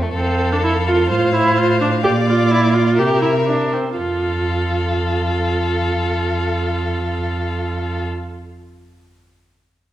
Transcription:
0.00 0.10 F2 soft
0.00 0.14 A3 soft
0.14 1.13 F2 soft
0.14 0.54 C4 medium
0.14 1.06 A4 soft
0.14 2.93 F5 soft
0.52 0.63 D4 soft
0.64 0.72 E4 medium
0.87 1.10 F4 medium
1.10 2.06 A2 soft
1.10 1.34 F4 medium
1.10 1.99 C5 soft
1.35 1.59 E4 medium
1.58 1.81 F4 medium
1.81 1.89 D4 medium
2.04 3.00 A#2 soft
2.04 2.12 G4 medium
2.04 2.94 D5 soft
2.28 2.53 F4 medium
2.51 2.76 E4 medium
2.74 3.00 F4 medium
2.97 3.76 C3 soft
2.97 3.21 G4 medium
2.97 3.72 A#4 soft
2.97 3.72 E5 soft
3.22 3.30 E4 soft
3.46 3.74 D4 soft
3.73 3.97 C4 soft
3.98 8.05 F2 soft
3.98 8.04 F4 soft
3.98 8.05 A4 soft
3.98 8.04 F5 soft

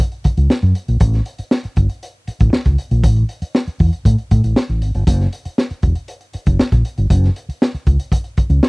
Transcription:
0.00 closed hi-hat medium
0.12 closed hi-hat soft
0.24 muted fingered electric bass stroke soft
0.24 kick medium
0.24 closed hi-hat medium
0.37 0.47 C#2 medium
0.37 closed hi-hat medium
0.50 snare loud
0.63 0.72 F#2 medium
0.63 closed hi-hat soft
0.75 closed hi-hat medium
0.88 0.98 A#1 medium
0.88 closed hi-hat soft
1.00 1.19 A1 loud
1.00 kick loud
1.00 closed hi-hat loud
1.13 snare soft
1.13 closed hi-hat soft
1.26 closed hi-hat medium
1.38 muted fingered electric bass stroke medium
1.38 closed hi-hat medium
1.51 snare loud
1.64 muted fingered electric bass stroke soft
1.64 closed hi-hat soft
1.76 1.86 G1 medium
1.76 kick medium
1.76 closed hi-hat medium
1.89 closed hi-hat medium
2.03 closed hi-hat medium
2.27 muted fingered electric bass stroke soft
2.27 closed hi-hat medium
2.40 2.50 A1 medium
2.40 kick medium
2.40 closed hi-hat medium
2.53 muted fingered electric bass stroke soft
2.53 snare loud
2.65 2.75 C#2 medium
2.65 kick medium
2.65 closed hi-hat soft
2.78 closed hi-hat medium
2.91 3.04 A#1 medium
2.91 closed hi-hat medium
3.03 3.22 A1 loud
3.03 kick loud
3.03 closed hi-hat loud
3.16 closed hi-hat soft
3.29 closed hi-hat medium
3.42 muted fingered electric bass stroke medium
3.42 closed hi-hat medium
3.55 snare loud
3.67 muted fingered electric bass stroke soft
3.67 closed hi-hat soft
3.79 3.89 E2 medium
3.79 kick medium
3.79 open hi-hat medium
3.93 closed hi-hat medium
4.05 4.15 A2 medium
4.05 kick loud
4.05 closed hi-hat medium
4.18 closed hi-hat soft
4.31 4.41 A2 loud
4.31 kick medium
4.31 closed hi-hat medium
4.44 4.53 A1 medium
4.44 closed hi-hat medium
4.56 snare loud
4.69 4.82 A1 medium
4.69 closed hi-hat soft
4.82 4.91 G#1 medium
4.82 closed hi-hat medium
4.95 5.04 G1 medium
4.95 closed hi-hat soft
5.07 5.26 F#1 loud
5.07 kick loud
5.07 closed hi-hat loud
5.20 snare soft
5.20 closed hi-hat soft
5.33 closed hi-hat medium
5.45 muted fingered electric bass stroke soft
5.45 closed hi-hat medium
5.58 snare loud
5.71 muted fingered electric bass stroke soft
5.71 closed hi-hat soft
5.82 5.93 E1 medium
5.82 kick medium
5.82 closed hi-hat medium
5.95 closed hi-hat medium
6.08 closed hi-hat medium
6.21 closed hi-hat soft
6.33 muted fingered electric bass stroke soft
6.33 closed hi-hat medium
6.46 6.56 F#1 medium
6.46 kick medium
6.46 closed hi-hat medium
6.59 muted fingered electric bass stroke soft
6.59 snare loud
6.72 6.81 A#1 medium
6.72 kick medium
6.72 closed hi-hat soft
6.85 closed hi-hat medium
6.98 7.07 G1 medium
6.98 closed hi-hat soft
7.10 7.29 F#1 loud
7.10 kick loud
7.10 closed hi-hat loud
7.24 snare soft
7.24 closed hi-hat soft
7.36 closed hi-hat medium
7.49 muted fingered electric bass stroke soft
7.49 closed hi-hat medium
7.62 snare loud
7.74 muted fingered electric bass stroke soft
7.74 closed hi-hat soft
7.86 7.96 C#2 medium
7.86 kick medium
7.86 closed hi-hat medium
7.99 closed hi-hat medium
8.12 kick medium
8.12 closed hi-hat loud
8.24 closed hi-hat soft
8.37 muted fingered electric bass stroke soft
8.37 kick medium
8.37 closed hi-hat medium
8.50 8.59 C#2 medium
8.50 closed hi-hat medium
8.63 snare loud

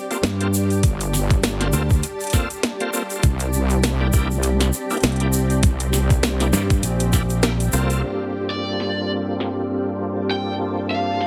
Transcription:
0.00 11.27 G4 medium
0.00 11.27 D5 medium
0.00 5.18 A5 medium
0.10 0.18 A#3 medium
0.10 0.18 C4 medium
0.10 0.18 F4 medium
0.10 0.18 A4 medium
0.10 closed hi-hat soft
0.10 shaker soft
0.23 0.81 G2 medium
0.23 snare loud
0.23 closed hi-hat medium
0.23 shaker soft
0.41 0.48 A#3 medium
0.41 0.48 C4 medium
0.41 0.48 F4 medium
0.41 0.48 A4 medium
0.41 closed hi-hat soft
0.54 shaker medium
0.70 closed hi-hat soft
0.70 shaker soft
0.83 1.71 G1 loud
0.83 kick loud
0.83 closed hi-hat medium
0.83 shaker soft
1.01 closed hi-hat soft
1.01 shaker soft
1.13 snare soft
1.13 shaker medium
1.30 kick loud
1.30 closed hi-hat soft
1.30 shaker soft
1.43 snare loud
1.43 closed hi-hat medium
1.43 shaker medium
1.60 1.68 A#3 medium
1.60 1.68 C4 medium
1.60 1.68 F4 medium
1.60 1.68 A4 medium
1.60 snare soft
1.60 closed hi-hat soft
1.73 2.01 D2 loud
1.73 1.83 A#3 medium
1.73 1.83 C4 medium
1.73 1.83 F4 medium
1.73 1.83 A4 medium
1.73 shaker medium
1.90 kick loud
1.90 shaker soft
2.03 closed hi-hat medium
2.03 shaker soft
2.20 closed hi-hat soft
2.20 shaker soft
2.24 closed hi-hat soft
2.27 closed hi-hat soft
2.30 2.48 A#3 medium
2.30 2.48 C4 medium
2.30 2.48 F4 medium
2.30 2.48 A4 loud
2.30 kick medium
2.30 snare soft
2.30 closed hi-hat soft
2.30 shaker medium
2.50 closed hi-hat soft
2.50 shaker soft
2.63 snare loud
2.63 closed hi-hat medium
2.63 shaker soft
2.80 2.90 A#3 loud
2.80 2.90 C4 medium
2.80 2.90 F4 medium
2.80 2.90 A4 loud
2.80 closed hi-hat soft
2.93 3.03 A#3 loud
2.93 3.03 C4 medium
2.93 3.03 F4 medium
2.93 3.03 A4 loud
2.93 shaker medium
3.10 closed hi-hat soft
3.10 shaker soft
3.23 4.11 C2 medium
3.23 9.97 C4 medium
3.23 kick loud
3.23 closed hi-hat medium
3.23 shaker medium
3.39 closed hi-hat medium
3.39 shaker soft
3.53 shaker medium
3.70 closed hi-hat soft
3.70 shaker soft
3.83 snare loud
3.83 closed hi-hat medium
3.83 shaker soft
4.00 4.08 A#3 medium
4.00 4.08 D4 medium
4.00 4.07 E4 medium
4.00 4.08 G4 loud
4.13 4.71 C2 medium
4.13 4.28 A#3 loud
4.13 4.28 D4 medium
4.13 4.28 E4 medium
4.13 4.28 G4 loud
4.13 kick medium
4.13 shaker medium
4.31 shaker soft
4.43 closed hi-hat medium
4.43 shaker soft
4.60 snare medium
4.60 closed hi-hat medium
4.60 shaker soft
4.73 shaker medium
4.90 4.98 A#3 medium
4.90 4.98 D4 medium
4.90 4.98 E4 medium
4.90 4.98 G4 medium
4.90 closed hi-hat soft
4.90 shaker soft
4.94 closed hi-hat soft
4.97 closed hi-hat soft
5.00 5.61 C2 medium
5.00 snare loud
5.00 closed hi-hat soft
5.00 shaker soft
5.04 closed hi-hat medium
5.12 closed hi-hat soft
5.16 closed hi-hat soft
5.20 5.28 A#3 medium
5.20 5.28 D4 medium
5.20 5.28 E4 medium
5.20 5.28 G4 medium
5.20 closed hi-hat soft
5.33 shaker medium
5.50 closed hi-hat soft
5.50 shaker soft
5.63 6.51 C2 medium
5.63 kick loud
5.63 closed hi-hat medium
5.63 shaker medium
5.80 closed hi-hat medium
5.80 shaker soft
5.93 snare soft
5.93 shaker medium
6.10 kick loud
6.10 closed hi-hat soft
6.10 shaker soft
6.23 snare loud
6.23 closed hi-hat medium
6.23 shaker medium
6.40 6.48 A#3 medium
6.40 6.48 D4 medium
6.40 6.48 E4 medium
6.40 6.48 G4 loud
6.40 snare soft
6.40 closed hi-hat medium
6.40 shaker soft
6.53 6.81 G2 medium
6.53 6.63 A#3 medium
6.53 6.63 D4 medium
6.53 6.63 E4 medium
6.53 6.63 G4 medium
6.53 snare medium
6.53 shaker medium
6.70 kick medium
6.70 closed hi-hat soft
6.70 shaker soft
6.83 7.71 A#1 loud
6.83 closed hi-hat medium
6.83 shaker soft
7.00 closed hi-hat medium
7.00 shaker soft
7.13 7.23 A#3 medium
7.13 7.23 D4 medium
7.13 7.23 E4 medium
7.13 7.23 G4 medium
7.13 kick medium
7.13 snare soft
7.13 shaker medium
7.30 closed hi-hat soft
7.30 shaker soft
7.43 7.53 A#3 loud
7.43 7.53 D4 medium
7.43 7.53 E4 medium
7.43 7.53 G4 loud
7.43 snare loud
7.43 closed hi-hat medium
7.43 shaker medium
7.60 closed hi-hat soft
7.60 shaker soft
7.73 8.01 C2 medium
7.73 8.02 A#3 medium
7.73 8.02 C4 medium
7.73 8.02 F4 medium
7.73 8.02 A4 medium
7.73 shaker medium
7.90 closed hi-hat soft
7.90 shaker soft
8.03 11.27 G2 medium
8.03 11.27 A#3 medium
8.03 11.27 C4 medium
8.03 11.27 D4 medium
8.03 11.27 F4 medium
8.03 11.27 A4 medium
8.50 9.10 D5 medium
8.80 snare soft
9.13 11.27 A5 medium
9.40 snare soft
10.31 10.53 G5 medium
10.91 11.27 F5 medium
11.21 snare soft

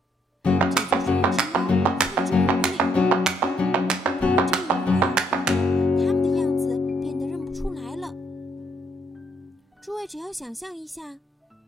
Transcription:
0.45 0.60 F#2 medium
0.45 0.60 C#3 medium
0.45 0.60 F#3 medium
0.45 0.59 A#3 medium
0.45 0.58 C#4 medium
0.45 0.58 F#4 medium
0.59 0.75 F#3 soft
0.59 0.74 A#3 soft
0.59 0.75 C#4 soft
0.59 0.75 F#4 soft
0.75 muted nylon-string guitar stroke medium
0.75 clap medium
0.91 1.06 F#3 soft
0.91 1.06 A#3 soft
0.91 1.06 C#4 soft
0.91 1.06 F#4 medium
1.06 1.22 F#2 medium
1.06 1.22 C#3 medium
1.06 1.22 F#3 medium
1.06 1.22 A#3 medium
1.06 1.22 C#4 medium
1.06 1.22 F#4 medium
1.23 1.37 F#3 soft
1.23 1.38 A#3 soft
1.23 1.37 C#4 soft
1.23 1.37 F#4 soft
1.23 clap soft
1.38 muted nylon-string guitar stroke medium
1.38 clap medium
1.54 1.68 F#3 soft
1.54 1.68 A#3 soft
1.54 1.69 C#4 soft
1.54 1.69 F#4 soft
1.54 clap soft
1.68 1.84 F#2 medium
1.68 1.84 C#3 medium
1.68 1.85 F#3 medium
1.68 1.85 A#3 medium
1.68 1.84 C#4 medium
1.68 1.83 F#4 medium
1.85 1.99 F#3 soft
1.85 1.99 A#3 soft
1.85 1.99 C#4 soft
1.85 1.99 F#4 soft
1.85 clap soft
2.00 muted nylon-string guitar stroke medium
2.00 clap medium
2.17 2.31 F#3 soft
2.17 2.31 A#3 soft
2.17 2.32 C#4 soft
2.17 2.31 F#4 medium
2.17 clap soft
2.31 2.47 F#2 medium
2.31 2.47 C#3 medium
2.31 2.47 F#3 medium
2.31 2.47 A#3 medium
2.31 2.47 C#4 medium
2.31 2.46 F#4 medium
2.47 2.63 F#3 soft
2.47 2.63 A#3 medium
2.47 2.63 C#4 soft
2.47 2.63 F#4 medium
2.47 clap soft
2.64 muted nylon-string guitar stroke medium
2.64 clap medium
2.80 2.94 F#3 soft
2.80 2.95 A#3 medium
2.80 2.95 C#4 medium
2.80 2.95 F#4 medium
2.80 clap soft
2.94 3.10 B2 medium
2.94 3.10 F#3 medium
2.94 3.10 C#4 medium
2.94 3.11 D4 medium
2.94 3.10 F#4 medium
3.11 3.26 C#4 soft
3.11 3.25 D4 soft
3.11 3.26 F#4 medium
3.11 clap soft
3.26 muted nylon-string guitar stroke medium
3.26 clap medium
3.42 3.58 C#4 medium
3.42 3.58 D4 soft
3.42 3.58 F#4 medium
3.42 clap soft
3.58 3.73 B2 medium
3.58 3.74 F#3 medium
3.58 3.74 C#4 medium
3.58 3.74 D4 medium
3.58 3.72 F#4 medium
3.74 3.88 C#4 soft
3.74 3.88 D4 soft
3.74 3.88 F#4 medium
3.74 clap soft
3.89 muted nylon-string guitar stroke medium
3.89 clap medium
4.05 4.21 C#4 soft
4.05 4.21 D4 soft
4.05 4.21 F#4 medium
4.05 clap soft
4.21 4.36 F#2 medium
4.21 4.37 B2 medium
4.21 4.37 F#3 medium
4.21 4.37 B3 medium
4.21 4.36 C#4 medium
4.21 4.36 F#4 medium
4.37 4.52 F#3 soft
4.37 4.53 B3 soft
4.37 4.53 C#4 soft
4.37 4.52 F#4 medium
4.37 clap soft
4.53 muted nylon-string guitar stroke medium
4.53 clap medium
4.69 4.85 F#3 soft
4.69 4.85 B3 soft
4.69 4.85 C#4 soft
4.69 4.84 F#4 soft
4.69 clap soft
4.86 5.00 F#2 medium
4.86 5.01 B2 medium
4.86 5.01 F#3 medium
4.86 5.01 B3 medium
4.86 5.01 C#4 medium
4.86 5.00 F#4 medium
5.01 5.16 F#3 soft
5.01 5.16 B3 soft
5.01 5.16 C#4 soft
5.01 5.16 F#4 soft
5.01 clap soft
5.16 muted nylon-string guitar stroke medium
5.16 clap medium
5.31 5.47 F#3 soft
5.31 5.47 B3 soft
5.31 5.47 C#4 soft
5.31 5.47 F#4 soft
5.31 clap soft
5.47 9.47 F#2 medium
5.47 9.47 C#3 medium
5.47 9.47 F#3 medium
5.47 9.48 A#3 medium
5.47 9.48 C#4 medium
5.47 9.48 F#4 medium
5.47 clap medium

